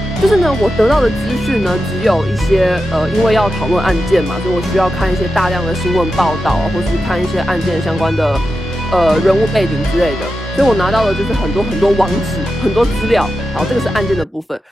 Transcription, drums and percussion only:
0.16 snare loud
0.16 ride medium
0.54 ride medium
0.92 kick loud
0.92 ride medium
1.30 ride medium
1.66 snare loud
1.66 ride medium
2.04 ride medium
2.40 kick loud
2.40 ride medium
2.78 ride medium
3.15 snare loud
3.15 ride loud
3.52 ride medium
3.89 kick loud
3.89 ride medium
4.26 ride medium
4.63 snare loud
4.63 ride medium
5.01 kick loud
5.01 ride medium
5.37 ride loud
5.75 ride medium
6.12 snare loud
6.12 ride medium
6.49 kick loud
6.49 ride medium
6.86 kick loud
6.86 ride medium
7.24 ride medium
7.61 snare loud
7.61 ride medium
7.98 ride medium
8.35 kick loud
8.35 ride medium
8.73 ride medium
9.09 snare loud
9.09 ride medium
9.47 ride medium
9.84 kick loud
9.84 ride medium
10.22 ride medium
10.58 snare loud
10.58 ride loud
10.96 ride medium
11.34 kick loud
11.34 ride medium
11.71 ride medium
12.08 snare loud
12.08 ride medium
12.46 ride medium
12.83 kick medium
12.83 ride loud
13.21 ride medium
13.59 snare loud
13.59 ride medium
13.96 ride medium

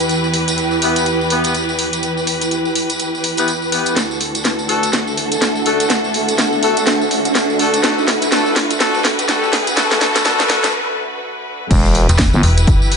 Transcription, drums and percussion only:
0.09 closed hi-hat soft
0.09 tambourine medium
0.24 tambourine soft
0.34 open hi-hat loud
0.48 closed hi-hat medium
0.48 tambourine medium
0.58 closed hi-hat soft
0.58 tambourine medium
0.71 tambourine soft
0.82 open hi-hat loud
0.96 closed hi-hat medium
0.96 tambourine medium
1.06 closed hi-hat soft
1.06 tambourine medium
1.21 tambourine soft
1.30 open hi-hat loud
1.44 closed hi-hat medium
1.44 tambourine medium
1.55 closed hi-hat soft
1.55 tambourine medium
1.69 tambourine soft
1.79 open hi-hat loud
1.93 closed hi-hat medium
1.93 tambourine medium
2.03 closed hi-hat soft
2.03 tambourine medium
2.17 tambourine soft
2.27 open hi-hat loud
2.41 closed hi-hat medium
2.41 tambourine medium
2.51 closed hi-hat soft
2.51 tambourine medium
2.65 tambourine soft
2.75 open hi-hat loud
2.90 closed hi-hat medium
2.90 tambourine medium
2.99 closed hi-hat soft
2.99 tambourine medium
3.15 tambourine soft
3.24 open hi-hat loud
3.37 closed hi-hat medium
3.37 tambourine medium
3.48 closed hi-hat soft
3.48 tambourine medium
3.62 tambourine soft
3.72 open hi-hat loud
3.86 closed hi-hat medium
3.86 tambourine medium
3.96 snare soft
3.96 closed hi-hat soft
3.96 tambourine medium
4.11 tambourine soft
4.21 open hi-hat loud
4.35 closed hi-hat medium
4.35 tambourine medium
4.45 snare soft
4.45 closed hi-hat soft
4.45 tambourine medium
4.59 tambourine soft
4.69 open hi-hat loud
4.83 closed hi-hat medium
4.83 tambourine medium
4.93 snare medium
4.93 closed hi-hat soft
4.93 tambourine medium
5.07 tambourine soft
5.17 open hi-hat loud
5.32 closed hi-hat medium
5.32 tambourine medium
5.42 snare medium
5.42 closed hi-hat medium
5.42 tambourine medium
5.55 tambourine soft
5.66 open hi-hat loud
5.80 closed hi-hat medium
5.80 tambourine medium
5.90 snare medium
5.90 closed hi-hat medium
5.90 tambourine medium
6.04 tambourine soft
6.14 open hi-hat medium
6.28 closed hi-hat medium
6.28 tambourine medium
6.38 snare medium
6.38 closed hi-hat soft
6.38 tambourine medium
6.53 tambourine soft
6.63 open hi-hat loud
6.77 closed hi-hat medium
6.77 tambourine medium
6.86 snare medium
6.86 closed hi-hat medium
6.86 tambourine medium
7.01 tambourine soft
7.11 open hi-hat loud
7.25 closed hi-hat medium
7.25 tambourine medium
7.35 snare medium
7.35 closed hi-hat medium
7.35 tambourine medium
7.50 tambourine soft
7.59 open hi-hat loud
7.74 closed hi-hat medium
7.74 tambourine medium
7.83 snare medium
7.83 closed hi-hat medium
7.83 tambourine medium
7.98 tambourine soft
8.08 snare medium
8.08 open hi-hat medium
8.22 closed hi-hat medium
8.22 tambourine medium
8.32 snare medium
8.32 closed hi-hat medium
8.32 tambourine medium
8.46 tambourine soft
8.56 snare medium
8.56 open hi-hat loud
8.70 closed hi-hat medium
8.70 tambourine medium
8.80 snare medium
8.80 closed hi-hat medium
8.80 tambourine medium
8.95 tambourine soft
9.05 snare medium
9.05 open hi-hat loud
9.19 closed hi-hat medium
9.19 tambourine medium
9.28 snare medium
9.28 closed hi-hat medium
9.28 tambourine medium
9.44 tambourine soft
9.53 snare medium
9.53 open hi-hat loud
9.67 closed hi-hat medium
9.67 tambourine medium
9.76 snare medium
9.76 closed hi-hat medium
9.76 tambourine medium
9.91 snare medium
9.91 tambourine soft
10.01 snare medium
10.01 open hi-hat loud
10.16 snare medium
10.16 closed hi-hat medium
10.16 tambourine medium
10.25 snare medium
10.25 closed hi-hat medium
10.25 tambourine medium
10.40 snare medium
10.40 tambourine soft
10.50 snare loud
10.50 open hi-hat loud
10.64 snare medium
10.64 closed hi-hat medium
10.64 tambourine medium
11.71 kick loud
11.71 closed hi-hat medium
11.71 crash loud
11.71 tambourine medium
11.86 tambourine soft
11.95 open hi-hat loud
12.09 closed hi-hat medium
12.09 tambourine medium
12.19 kick loud
12.19 snare loud
12.19 closed hi-hat medium
12.19 tambourine medium
12.34 tambourine soft
12.43 open hi-hat loud
12.58 closed hi-hat medium
12.58 tambourine medium
12.67 kick loud
12.67 closed hi-hat medium
12.67 tambourine medium
12.82 tambourine soft
12.92 open hi-hat loud

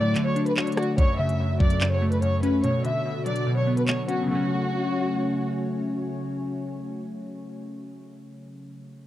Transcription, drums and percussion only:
0.15 clap medium
0.15 closed hi-hat medium
0.36 closed hi-hat medium
0.46 closed hi-hat medium
0.57 clap loud
0.67 closed hi-hat medium
0.72 closed hi-hat medium
0.77 cross-stick loud
0.77 closed hi-hat medium
0.83 closed hi-hat medium
0.98 kick loud
0.98 closed hi-hat medium
1.29 closed hi-hat medium
1.60 kick loud
1.70 closed hi-hat medium
1.81 clap loud
1.81 closed hi-hat medium
2.12 closed hi-hat medium
2.22 closed hi-hat medium
2.43 closed hi-hat medium
2.64 closed hi-hat medium
2.85 closed hi-hat medium
3.26 closed hi-hat medium
3.36 closed hi-hat medium
3.77 closed hi-hat medium
3.88 clap loud
3.88 closed hi-hat medium
4.09 closed hi-hat medium

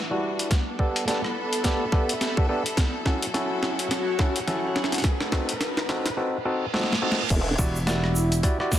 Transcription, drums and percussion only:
0.39 closed hi-hat medium
0.51 kick loud
0.51 snare medium
0.51 closed hi-hat medium
0.79 kick medium
0.96 closed hi-hat medium
1.08 snare medium
1.08 closed hi-hat medium
1.24 cross-stick medium
1.53 closed hi-hat medium
1.64 kick medium
1.64 snare medium
1.64 closed hi-hat medium
1.92 kick loud
1.92 cross-stick soft
2.09 closed hi-hat medium
2.21 snare medium
2.21 closed hi-hat medium
2.37 kick loud
2.66 closed hi-hat medium
2.77 kick loud
2.77 snare medium
2.77 closed hi-hat medium
3.06 kick medium
3.06 snare medium
3.22 closed hi-hat medium
3.34 snare medium
3.34 closed hi-hat medium
3.63 snare medium
3.79 closed hi-hat medium
3.91 snare medium
3.91 closed hi-hat medium
4.19 kick loud
4.19 snare medium
4.36 closed hi-hat medium
4.48 snare medium
4.48 closed hi-hat medium
4.76 snare medium
4.84 snare medium
4.92 snare medium
4.92 closed hi-hat medium
4.94 snare soft
4.94 closed hi-hat medium
4.98 closed hi-hat soft
5.00 closed hi-hat soft
5.02 kick loud
5.02 snare medium
5.02 closed hi-hat soft
5.04 closed hi-hat soft
5.21 snare medium
5.32 kick medium
5.32 snare medium
5.49 closed hi-hat medium
5.61 snare loud
5.61 closed hi-hat medium
5.77 snare medium
5.89 snare medium
6.06 snare medium
6.06 closed hi-hat medium
6.74 snare medium
6.79 snare medium
6.83 snare soft
6.90 snare soft
6.93 snare medium
6.98 snare soft
7.12 snare loud
7.30 kick loud
7.30 closed hi-hat medium
7.30 crash loud
7.30 shaker soft
7.58 kick loud
7.58 shaker medium
7.76 shaker medium
7.87 snare loud
7.87 closed hi-hat medium
7.87 shaker soft
8.04 cross-stick medium
8.16 shaker medium
8.32 closed hi-hat medium
8.32 shaker medium
8.43 kick loud
8.43 closed hi-hat medium
8.43 shaker soft
8.60 cross-stick soft
8.72 kick medium
8.72 snare medium
8.72 shaker medium

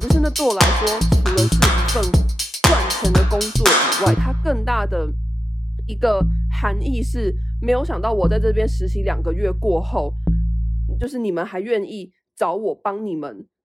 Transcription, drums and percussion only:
0.10 kick loud
0.10 closed hi-hat medium
0.10 tambourine soft
0.25 tambourine soft
0.36 open hi-hat loud
0.36 tambourine medium
0.50 closed hi-hat medium
0.50 tambourine soft
0.61 kick loud
0.61 clap loud
0.61 closed hi-hat medium
0.61 tambourine soft
0.76 tambourine soft
0.87 open hi-hat loud
0.87 tambourine medium
1.01 closed hi-hat medium
1.01 tambourine soft
1.12 kick loud
1.12 closed hi-hat medium
1.12 tambourine soft
1.26 clap soft
1.26 tambourine soft
1.37 open hi-hat medium
1.37 tambourine medium
1.52 closed hi-hat medium
1.52 tambourine soft
1.63 kick loud
1.63 clap loud
1.63 closed hi-hat soft
1.63 tambourine soft
1.78 tambourine soft
1.88 open hi-hat loud
1.88 tambourine medium
2.03 closed hi-hat medium
2.03 tambourine soft
2.14 kick loud
2.14 closed hi-hat medium
2.14 tambourine soft
2.29 tambourine soft
2.39 open hi-hat loud
2.39 tambourine medium
2.54 closed hi-hat medium
2.54 tambourine soft
2.65 kick loud
2.65 clap loud
2.65 closed hi-hat medium
2.65 tambourine soft
2.80 tambourine soft
2.90 open hi-hat loud
2.90 tambourine medium
3.05 closed hi-hat medium
3.05 tambourine soft
3.15 kick loud
3.15 clap soft
3.15 closed hi-hat medium
3.15 tambourine soft
3.31 tambourine soft
3.41 open hi-hat loud
3.41 tambourine medium
3.55 closed hi-hat medium
3.55 tambourine soft
3.66 clap loud
3.66 closed hi-hat medium
3.66 tambourine soft
3.81 tambourine soft
3.92 open hi-hat loud
3.92 tambourine medium
4.06 closed hi-hat medium
4.06 tambourine soft

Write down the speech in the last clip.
就是那对我来说，除了是一份赚钱的工作以外，它更大的一个含义是，没有想到我在这边实习两个月过后，就是你们还愿意找我帮你们。